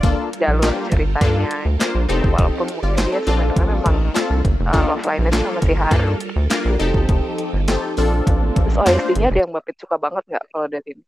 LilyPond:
<<
  \new Staff \with { instrumentName = "Analog polysynth" } { \time 4/4 \key g \minor \tempo 4 = 102 << { d''16 r2. r8. | r8. <f' d''>16 <ees' c''>16 <c' a'>8 r2 r16 | r1 | r1 | } \\ { <bes d' f' a'>8 r8 <bes d' f' g'>8 r8 <bes d' f' a'>8 r8 <bes d' f' c''>8 <c' ees' g' a'>8~ | <c' ees' g' a'>8 r4 <c' d' f' a'>4 r8 <c' d' f' a'>8 r8 | <bes d' f' a'>8 r8 <bes d' f' a'>8 r8 <bes d' f' a'>8 r8 <bes d' f' bes'>8 <c' ees' g' a'>8~ | <c' ees' g' a'>8 r8 <c' ees' g' a'>8 <c' d' f' a'>4 r8 <c' d' f' c''>8 r8 | } >> }
  \new Staff \with { instrumentName = "String machine" } { \time 4/4 \key g \minor <g f' a' bes'>2.~ <g f' a' bes'>8 <f ees' g' a'>8~ | <f ees' g' a'>4. <a bes d'>2~ <a bes d'>8 | <g f' a' bes'>2.~ <g f' a' bes'>8 <f ees' g'>8~ | <f ees' g'>4. <a bes d'>2~ <a bes d'>8 | }
  \new Staff \with { instrumentName = "Analog synth bass" } { \clef bass \time 4/4 \key g \minor g,,16 r8 bes,,8 r16 g,,8 g,8 r16 d,16 r16 bes,,16 f,,16 g,,16 | f,,16 r8 g,,8 r16 bes,,8 a,,8 a,,8 r16 c,16 g,,16 f,,16 | g,,16 r8 bes,,8 r16 g,,8 g,8 r16 d,16 r16 bes,,16 f,,16 g,,16 | f,,16 r8 g,,8 r16 bes,,8 a,,8 a,,8 f,16 r16 g,,16 f,,16 | }
  \new DrumStaff \with { instrumentName = "Drums" } \drummode { \time 4/4 <hh bd>8 hh8 <hc hh sn>8 <hh bd>8 <hh bd>8 hh8 <hc hh sn>8 hh16 bd16 | <hh bd>8 hh8 <hc hh sn>8 hh8 <hh bd>8 <hh bd>8 <hc hh sn>8 <hh bd>8 | <hh bd>8 hh8 <hc hh sn>8 <hh bd>8 <hh bd>8 hh8 <hc hh sn>8 hh16 bd16 | <hh bd>8 hh8 <hc hh sn>8 hho8 <hh bd>8 <hh bd>8 <hc hh sn>8 hh8 | }
>>